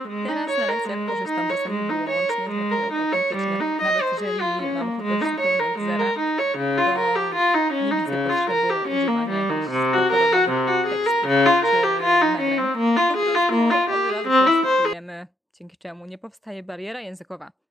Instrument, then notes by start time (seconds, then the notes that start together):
viola
0.08 G#3
0.28 D#4
0.50 C#5
0.69 A#4
0.88 G#3
1.08 A#4
1.28 D#4
1.50 C#5
1.70 G#3
1.89 D#4
2.09 C#5
2.30 A#4
2.50 G#3
2.71 A#4
2.92 D#4
3.13 C#5
3.35 G3
3.60 D#4
3.81 D#5
4.01 C5
4.20 G#4
4.41 F4
4.62 C#4
4.81 A#3
5.02 G#3
5.21 D#4
5.40 C#5
5.59 A#4
5.78 G#3
6.00 A#4
6.19 D#4
6.38 C#5
6.57 C#3
6.78 F4
6.98 A#4
7.16 G4
7.34 F4
7.54 D#4
7.72 C#4
7.91 D#4
8.09 C#3
8.29 F4
8.50 A#4
8.70 G4
8.88 C#4
9.08 A#3
9.29 G3
9.50 D#3
9.70 C3
9.93 F#4
10.12 A#4
10.33 F#4
10.49 C3
10.67 F#4
10.87 G#4
11.06 A#4
11.27 C#3
11.46 F4
11.65 A#4
11.83 G4
12.02 F4
12.21 D#4
12.40 C#4
12.58 C4
12.77 A#3
12.97 F4
13.17 G#4
13.35 F4
13.52 A#3
13.71 F4
13.90 G4
14.09 G#4
14.27 C4
14.47 E4
14.66 C5
14.85 G#4